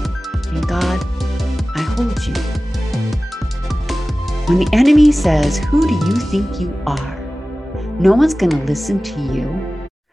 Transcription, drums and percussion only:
0.05 kick loud
0.05 closed hi-hat medium
0.24 closed hi-hat medium
0.34 kick medium
0.43 closed hi-hat medium
0.63 kick loud
0.63 closed hi-hat medium
0.82 snare loud
0.82 closed hi-hat medium
1.01 kick loud
1.01 closed hi-hat medium
1.20 closed hi-hat medium
1.40 closed hi-hat medium
1.59 kick loud
1.59 closed hi-hat medium
1.78 snare medium
1.78 closed hi-hat medium
1.97 closed hi-hat medium
2.17 kick loud
2.17 closed hi-hat medium
2.36 snare loud
2.36 closed hi-hat medium
2.55 kick loud
2.55 closed hi-hat medium
2.74 closed hi-hat medium
2.94 closed hi-hat medium
3.13 kick loud
3.13 closed hi-hat medium
3.32 closed hi-hat medium
3.42 kick medium
3.51 closed hi-hat medium
3.70 kick loud
3.70 closed hi-hat medium
3.90 snare loud
3.90 closed hi-hat medium
4.09 kick loud
4.09 closed hi-hat medium
4.28 closed hi-hat medium
4.47 closed hi-hat medium
4.67 kick loud
4.67 closed hi-hat medium
4.86 snare medium
4.86 closed hi-hat medium
4.95 kick medium
5.05 closed hi-hat medium
5.24 kick loud
5.24 closed hi-hat medium
5.44 snare loud
5.44 closed hi-hat medium
5.63 kick loud
5.63 closed hi-hat medium
5.82 closed hi-hat medium
6.01 closed hi-hat medium
6.06 closed hi-hat medium
6.11 closed hi-hat medium
6.16 closed hi-hat medium
6.20 crash medium
6.97 finger snap loud
8.51 finger snap loud

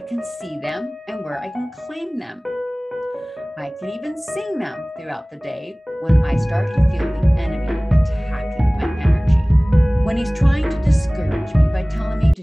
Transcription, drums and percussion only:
6.09 kick loud
6.09 closed hi-hat medium
6.55 closed hi-hat medium
6.78 kick medium
6.78 closed hi-hat medium
7.00 snare loud
7.00 clap loud
7.00 closed hi-hat medium
7.23 kick loud
7.23 closed hi-hat medium
7.46 closed hi-hat medium
7.68 snare loud
7.68 clap medium
7.68 closed hi-hat medium
7.91 kick loud
7.91 closed hi-hat loud
8.14 closed hi-hat medium
8.37 closed hi-hat medium
8.59 kick loud
8.59 closed hi-hat soft
8.67 closed hi-hat medium
8.74 closed hi-hat medium
8.82 snare loud
8.82 clap loud
8.82 closed hi-hat medium
9.04 kick loud
9.04 snare loud
9.04 clap medium
9.04 closed hi-hat medium
9.27 kick loud
9.27 closed hi-hat medium
9.50 kick loud
9.50 closed hi-hat medium
9.73 kick loud
9.73 closed hi-hat medium
10.19 closed hi-hat medium
10.41 kick loud
10.41 closed hi-hat medium
10.64 snare loud
10.64 clap medium
10.64 closed hi-hat medium
10.86 kick loud
10.86 closed hi-hat medium
11.09 closed hi-hat medium
11.32 snare loud
11.32 clap medium
11.32 closed hi-hat medium
11.55 kick loud
11.55 closed hi-hat loud
11.78 closed hi-hat medium
12.00 closed hi-hat soft
12.12 closed hi-hat medium
12.23 kick loud
12.23 closed hi-hat medium

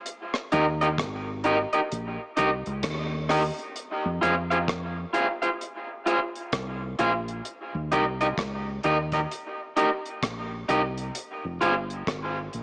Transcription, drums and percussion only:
0.06 closed hi-hat loud
0.34 cross-stick medium
0.52 closed hi-hat medium
0.81 closed hi-hat soft
0.98 kick loud
0.98 cross-stick medium
0.98 closed hi-hat medium
1.44 closed hi-hat medium
1.73 closed hi-hat soft
1.92 closed hi-hat medium
2.37 closed hi-hat medium
2.66 closed hi-hat soft
2.83 kick loud
2.83 cross-stick loud
2.83 closed hi-hat medium
3.29 cross-stick medium
3.29 open hi-hat medium
3.59 closed hi-hat medium
3.76 closed hi-hat medium
4.23 closed hi-hat medium
4.51 closed hi-hat soft
4.68 kick loud
4.68 cross-stick loud
4.68 closed hi-hat medium
5.14 closed hi-hat medium
5.42 closed hi-hat soft
5.61 closed hi-hat medium
6.07 closed hi-hat medium
6.36 closed hi-hat soft
6.52 kick medium
6.52 cross-stick loud
6.52 closed hi-hat medium
6.99 closed hi-hat medium
7.28 closed hi-hat medium
7.45 closed hi-hat loud
7.92 closed hi-hat medium
8.21 closed hi-hat soft
8.38 kick loud
8.38 cross-stick medium
8.38 closed hi-hat medium
8.83 closed hi-hat soft
9.12 kick medium
9.12 closed hi-hat soft
9.31 closed hi-hat medium
9.77 closed hi-hat medium
10.06 closed hi-hat soft
10.23 kick medium
10.23 cross-stick loud
10.23 closed hi-hat medium
10.69 closed hi-hat medium
10.98 closed hi-hat medium
11.15 closed hi-hat loud
11.62 closed hi-hat medium
11.90 closed hi-hat soft
12.07 kick loud
12.07 cross-stick loud
12.07 closed hi-hat medium
12.53 closed hi-hat medium

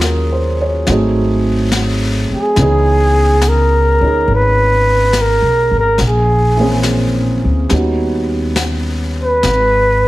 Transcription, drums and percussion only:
0.01 snare soft
0.01 hi-hat pedal soft
0.87 brush sweep soft
0.87 snare soft
1.72 snare soft
1.72 hi-hat pedal soft
2.56 brush sweep soft
2.56 snare soft
3.41 snare soft
3.41 hi-hat pedal medium
4.28 brush sweep soft
5.13 snare soft
5.13 hi-hat pedal soft
5.98 brush sweep soft
5.98 snare soft
6.83 snare soft
6.83 hi-hat pedal soft
7.70 brush sweep soft
7.70 snare soft
8.56 snare soft
8.56 hi-hat pedal medium
9.43 brush sweep soft
9.43 snare soft

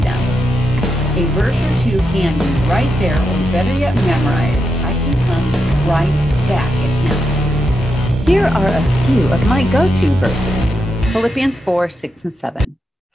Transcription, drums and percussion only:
0.03 kick loud
0.03 open hi-hat medium
0.81 snare loud
0.81 open hi-hat medium
1.40 kick loud
1.60 open hi-hat medium
1.99 kick loud
2.38 snare loud
2.38 open hi-hat medium
2.58 kick loud
3.17 kick loud
3.17 open hi-hat medium
3.95 snare loud
3.95 open hi-hat medium
4.54 kick loud
4.74 open hi-hat medium
5.13 kick loud
5.52 snare loud
5.52 open hi-hat medium
5.72 kick loud
6.31 kick loud
6.31 open hi-hat medium
7.09 snare loud
7.09 open hi-hat medium
7.68 kick medium
7.88 open hi-hat medium
8.27 kick loud
8.67 snare loud
8.67 open hi-hat medium
8.86 kick loud
9.45 kick loud
9.45 open hi-hat medium
10.24 snare loud
10.24 open hi-hat medium
10.63 kick loud
11.03 kick loud
11.03 crash loud
12.60 kick loud
12.60 crash loud
12.60 crash medium

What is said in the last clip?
them, a verse or two handy right there, or better yet, memorized, I can come right back at him. Here are a few of my go to verses Philippians 4, 6, and 7.